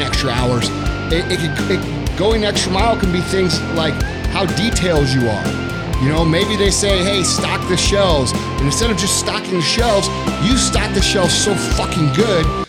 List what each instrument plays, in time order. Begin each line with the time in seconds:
Already playing: picked electric bass G1, overdriven electric guitar D3 G3 A#3 D4, lead electric guitar E5
0.12 picked electric bass G1, overdriven electric guitar G2 D3 G3 A#3 D4, lead electric guitar D5, kick, ride
0.37 picked electric bass G1, overdriven electric guitar G3 A#3 D4, lead electric guitar E5, kick, ride
0.62 picked electric bass G1, overdriven electric guitar D3 G3 A#3 D4, snare, ride
0.84 picked electric bass G1, overdriven electric guitar G3 A#3 D4, lead electric guitar F5, kick, ride
1.09 picked electric bass G1, overdriven electric guitar G2 D3 G3 A#3 D4, lead electric guitar G5, kick, ride
1.33 picked electric bass G1, overdriven electric guitar G3 A#3 D4, ride
1.57 picked electric bass G1, overdriven electric guitar D3 G3 A#3 D4, lead electric guitar F5, snare, ride
1.82 picked electric bass A#1, overdriven electric guitar G3 A#3 D4, snare, ride
2.05 picked electric bass F1, overdriven electric guitar F2 C3 F3 A3 C4, kick, ride
2.31 picked electric bass F1, overdriven electric guitar F3 A3 C4, kick, ride
2.53 picked electric bass F1, overdriven electric guitar C3 F3 A3 C4, snare, ride
2.78 overdriven electric guitar F3 A3 C4, lead electric guitar F5, kick, ride
3.03 picked electric bass F1, overdriven electric guitar F2 C3 F3 A3 C4, lead electric guitar F5, kick, ride
3.27 picked electric bass F1, overdriven electric guitar F3 A3 C4, ride
3.51 picked electric bass F1, overdriven electric guitar C3 F3 A3 C4, snare, ride
3.75 picked electric bass F1, overdriven electric guitar F3 A3 C4, snare, ride
3.99 picked electric bass F1, overdriven electric guitar F2 C3 F3 A3 C4, lead electric guitar A5, kick, ride
4.24 picked electric bass F1, overdriven electric guitar F3 A3 C4, kick, ride
4.47 picked electric bass F1, overdriven electric guitar C3 F3 A3 C4, lead electric guitar G5, snare, ride
4.71 picked electric bass F1, overdriven electric guitar F3 A3 C4, lead electric guitar F5, kick, ride
4.95 picked electric bass F1, overdriven electric guitar F2 C3 F3 A3 C4, lead electric guitar G5, kick, ride
5.20 picked electric bass F1, overdriven electric guitar F3 A3 C4, ride
5.45 picked electric bass F1, overdriven electric guitar C3 F3 A3 C4, lead electric guitar F5, snare, ride
5.69 picked electric bass A1, overdriven electric guitar F3 A3 C4, ride
5.93 picked electric bass F1, overdriven electric guitar F2 C3 F3 A3 C4, lead electric guitar C5, kick, ride
6.17 picked electric bass F1, overdriven electric guitar F3 A3 C4, kick, ride
6.41 picked electric bass F1, overdriven electric guitar C3 F3 A3 C4, snare, ride
6.65 overdriven electric guitar F3 A3 C4, kick, ride
6.88 picked electric bass F1, overdriven electric guitar F2 C3 F3 A3 C4, lead electric guitar E5, kick, ride
7.13 picked electric bass F1, overdriven electric guitar F3 A3 C4, ride
7.37 picked electric bass F1, overdriven electric guitar C3 F3 A3 C4, lead electric guitar D5, snare, ride
7.61 picked electric bass F1, overdriven electric guitar F3 A3 C4, lead electric guitar C5, ride
7.85 picked electric bass F1, overdriven electric guitar F2 C3 F3 A3 C4, kick, ride
8.10 picked electric bass F1, overdriven electric guitar F3 A3 C4, kick, ride
8.34 picked electric bass F1, overdriven electric guitar C3 F3 A3 C4, snare, ride
8.57 picked electric bass F1, overdriven electric guitar F3 A3 C4, kick, ride
8.80 picked electric bass F1, overdriven electric guitar F2 C3 F3 A3 C4, kick, ride
9.05 picked electric bass F1, overdriven electric guitar F3 A3 C4, ride
9.28 overdriven electric guitar C3 F3 A3 C4
9.54 overdriven electric guitar F3 A3 C4, lead electric guitar C5
9.76 picked electric bass C2, overdriven electric guitar C3 G3 C4 E4, lead electric guitar C5, kick, crash
10.02 picked electric bass C2, crash
10.25 picked electric bass C2, overdriven electric guitar C3 G3 C4 E4, lead electric guitar E5, snare, crash
10.51 picked electric bass C2, kick, crash
10.74 picked electric bass C2, overdriven electric guitar C3 G3 C4 E4, lead electric guitar A5, kick, crash
10.97 picked electric bass C2, overdriven electric guitar G3 C4 E4, kick, crash
11.01 lead electric guitar G5
11.21 picked electric bass G1, overdriven electric guitar C3 G3 C4 E4, snare, crash
11.47 picked electric bass A#2, lead electric guitar F5, crash
11.69 picked electric bass C2, overdriven electric guitar C3 G3 C4 E4, kick, crash
11.74 lead electric guitar E5
11.95 picked electric bass C2, crash
12.17 picked electric bass C2, overdriven electric guitar C3 G3 C4 E4, snare, crash
12.21 lead electric guitar D5
12.44 picked electric bass C2, kick, crash